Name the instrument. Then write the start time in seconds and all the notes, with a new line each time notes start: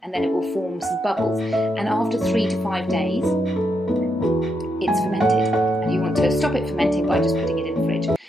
felt piano
0.15 C#4 E4 A4
0.82 F#5
1.17 A2 A4 C#5 E5
1.53 A4 C#5 E5
1.87 A3 C#4 E4
2.21 F#2 E4 A4 C#5
2.88 F#3 A3 E4 C#5
3.21 F#2 D#4 B4
3.56 A4
3.88 A3 B3 D#4 B4
4.21 E2 F#4 G#4 B4
4.87 F#3 G#3 E4 G#5
5.20 A2 A4 C#5 F#5
5.53 A4 C#5 F#5
5.86 E3 A3 C#4
6.15 D2 F#4 A4 D5
6.79 F#3 A3 D4 D5
7.04 D5
7.11 E2 E4 A4 C#5
7.43 B4
7.76 E3 A3 C#4 C#5
8.08 E2 G#4 B4 E5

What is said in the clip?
And then it will form some bubbles. And after three to five days, it's fermented. And you want to stop it fermenting by just putting it in fridge.